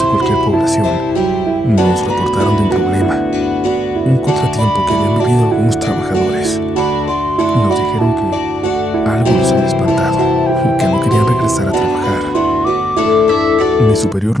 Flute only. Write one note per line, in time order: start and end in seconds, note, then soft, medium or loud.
0.00 0.23 C6 loud
0.21 0.51 B5 loud
0.52 1.11 A5 medium
1.15 1.59 G5 medium
1.79 2.07 A5 loud
2.09 2.73 B5 loud
2.72 3.96 F#5 medium
4.27 4.56 A5 loud
4.58 5.13 B5 loud
5.13 5.22 B5 medium
5.20 5.53 A5 medium
5.51 6.45 F#5 medium
6.76 7.05 B5 medium
7.07 7.71 C6 medium
7.69 8.00 B5 medium
7.99 8.61 A5 medium
8.62 9.24 F#5 medium
9.22 9.84 G5 medium
9.85 10.48 A5 loud
10.46 10.95 G5 loud
10.93 11.10 B5 medium
11.09 11.57 C6 medium
11.71 12.04 A5 loud
12.03 12.36 B5 medium
12.34 12.66 C6 loud
12.64 13.90 D6 medium